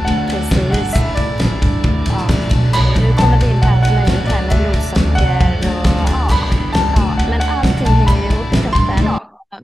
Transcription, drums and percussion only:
0.08 ride
0.30 ride
0.51 kick, snare, ride
0.74 ride
0.95 kick, ride
1.17 kick, ride
1.40 snare, ride
1.62 kick, ride
1.84 kick, ride
2.06 ride
2.18 snare
2.29 kick, snare, ride
2.41 snare
2.51 kick, ride
2.73 crash
2.96 kick, ride
3.18 snare, ride
3.41 ride
3.63 kick, ride
3.85 ride
4.07 kick, snare, ride
4.30 ride
4.52 kick, ride
4.74 kick, ride
4.96 snare, ride
5.18 kick, ride
5.41 kick, ride
5.62 ride
5.84 kick, snare, ride
5.96 snare
6.07 ride
6.29 kick, crash
6.52 kick, ride
6.75 snare, ride
6.96 kick, ride
7.19 ride
7.41 ride
7.63 kick, snare, ride
7.75 snare
7.86 ride
8.08 kick, ride
8.30 kick, ride
8.53 snare, ride
8.75 kick, ride
8.97 kick, ride

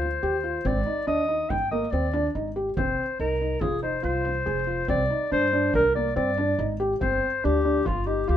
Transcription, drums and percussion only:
0.02 frame drum
0.65 frame drum
1.50 frame drum
1.71 frame drum
2.14 frame drum
2.35 frame drum
2.56 frame drum
2.77 frame drum
3.61 frame drum
4.25 frame drum
4.88 frame drum
5.74 frame drum
6.38 frame drum
7.01 frame drum
7.86 frame drum

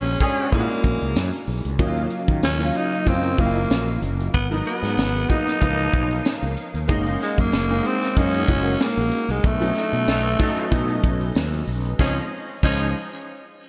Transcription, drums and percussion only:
0.06 closed hi-hat
0.20 kick, open hi-hat
0.38 closed hi-hat
0.52 kick, closed hi-hat
0.70 closed hi-hat
0.84 kick, closed hi-hat
1.01 closed hi-hat
1.16 snare, tambourine
1.33 closed hi-hat
1.47 open hi-hat
1.65 closed hi-hat
1.79 kick, closed hi-hat
1.96 closed hi-hat
2.10 closed hi-hat
2.28 kick, closed hi-hat
2.43 snare, tambourine
2.60 closed hi-hat
2.75 closed hi-hat
2.92 closed hi-hat
3.06 kick, closed hi-hat
3.24 closed hi-hat
3.38 kick, closed hi-hat
3.55 closed hi-hat
3.70 snare, tambourine
3.88 closed hi-hat
4.02 closed hi-hat
4.20 closed hi-hat
4.34 kick, closed hi-hat
4.52 closed hi-hat
4.66 closed hi-hat
4.83 snare, closed hi-hat
4.98 snare, tambourine
5.15 closed hi-hat
5.30 kick, closed hi-hat
5.47 snare, closed hi-hat
5.61 kick, closed hi-hat
5.78 closed hi-hat
5.93 kick, closed hi-hat
6.11 closed hi-hat
6.25 snare, tambourine
6.43 closed hi-hat
6.57 closed hi-hat
6.75 closed hi-hat
6.89 kick, closed hi-hat
7.07 closed hi-hat
7.20 snare, closed hi-hat
7.38 kick, closed hi-hat
7.52 snare, tambourine
7.70 closed hi-hat
7.85 closed hi-hat
8.02 snare, closed hi-hat
8.16 kick, closed hi-hat
8.34 closed hi-hat
8.48 kick, closed hi-hat
8.65 closed hi-hat
8.80 snare, tambourine
8.97 closed hi-hat
9.11 closed hi-hat
9.29 closed hi-hat
9.44 kick, closed hi-hat
9.61 closed hi-hat
9.75 snare, closed hi-hat
9.93 closed hi-hat
10.08 snare, tambourine
10.25 closed hi-hat
10.40 kick, open hi-hat
10.57 closed hi-hat
10.71 kick, closed hi-hat
10.89 closed hi-hat
11.04 kick, closed hi-hat
11.21 closed hi-hat
11.35 snare, tambourine
11.53 closed hi-hat
11.67 open hi-hat
11.85 closed hi-hat
11.99 kick, snare, tambourine
12.63 kick, crash, tambourine

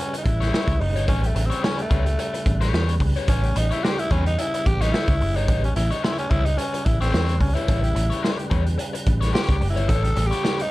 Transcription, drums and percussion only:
0.14 closed hi-hat
0.26 kick, closed hi-hat
0.42 snare, closed hi-hat
0.54 snare
0.68 kick, closed hi-hat
0.81 open hi-hat
0.96 closed hi-hat
1.08 kick, closed hi-hat
1.24 closed hi-hat
1.36 closed hi-hat
1.51 closed hi-hat
1.64 snare
1.79 closed hi-hat
1.91 kick, closed hi-hat
2.06 closed hi-hat
2.19 closed hi-hat
2.34 closed hi-hat
2.46 kick, closed hi-hat
2.61 snare, closed hi-hat
2.74 snare
2.89 closed hi-hat
3.00 kick, open hi-hat
3.17 closed hi-hat
3.28 kick, closed hi-hat
3.43 closed hi-hat
3.56 closed hi-hat
3.71 closed hi-hat
3.85 snare
3.99 closed hi-hat
4.10 kick, closed hi-hat
4.26 closed hi-hat
4.39 closed hi-hat
4.54 closed hi-hat
4.66 kick, closed hi-hat
4.81 snare, closed hi-hat
4.94 snare
5.08 kick, closed hi-hat
5.21 open hi-hat
5.37 closed hi-hat
5.48 kick, closed hi-hat
5.64 closed hi-hat
5.76 closed hi-hat
5.91 closed hi-hat
6.04 snare
6.18 closed hi-hat
6.30 kick, closed hi-hat
6.46 closed hi-hat
6.58 closed hi-hat
6.74 closed hi-hat
6.86 kick, closed hi-hat
7.02 snare, closed hi-hat
7.14 snare
7.29 closed hi-hat
7.41 kick, open hi-hat
7.57 closed hi-hat
7.68 kick, closed hi-hat
7.84 closed hi-hat
7.96 closed hi-hat
8.12 closed hi-hat
8.25 snare
8.39 closed hi-hat
8.51 kick, closed hi-hat
8.67 closed hi-hat
8.79 closed hi-hat
8.95 closed hi-hat
9.06 kick, closed hi-hat
9.22 snare, closed hi-hat
9.35 snare
9.49 kick, closed hi-hat
9.61 open hi-hat
9.77 closed hi-hat
9.89 kick, closed hi-hat
10.04 closed hi-hat
10.16 closed hi-hat
10.32 closed hi-hat
10.45 snare
10.60 closed hi-hat

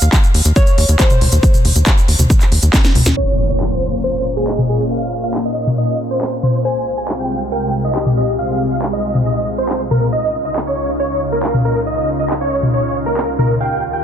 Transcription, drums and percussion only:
0.01 closed hi-hat, shaker
0.13 kick, clap, closed hi-hat, shaker
0.24 closed hi-hat, shaker
0.34 open hi-hat
0.45 closed hi-hat, shaker
0.56 kick, closed hi-hat, shaker
0.67 closed hi-hat, shaker
0.78 open hi-hat
0.89 closed hi-hat, shaker
0.99 kick, clap, closed hi-hat, shaker
1.10 closed hi-hat, mid tom, shaker
1.21 open hi-hat
1.32 closed hi-hat, shaker
1.43 kick, closed hi-hat, shaker
1.54 closed hi-hat, mid tom, shaker
1.65 open hi-hat
1.76 closed hi-hat, shaker
1.86 kick, clap, closed hi-hat, shaker
1.97 closed hi-hat, shaker
2.08 open hi-hat
2.19 closed hi-hat, mid tom, shaker
2.30 kick, closed hi-hat, shaker
2.41 clap, closed hi-hat, shaker
2.52 open hi-hat
2.62 closed hi-hat, shaker
2.74 kick, snare, clap, closed hi-hat, shaker
2.84 snare, closed hi-hat, shaker
2.95 open hi-hat, mid tom
3.06 snare, closed hi-hat, shaker
3.60 clap
4.47 clap
4.58 mid tom
5.34 clap
5.67 mid tom
6.21 clap
6.43 mid tom
7.08 clap
7.95 clap
8.06 mid tom
8.82 clap
9.15 mid tom
9.69 clap
9.91 mid tom
10.56 clap
11.43 clap
11.54 mid tom
12.30 clap
12.63 mid tom
13.17 clap
13.39 mid tom

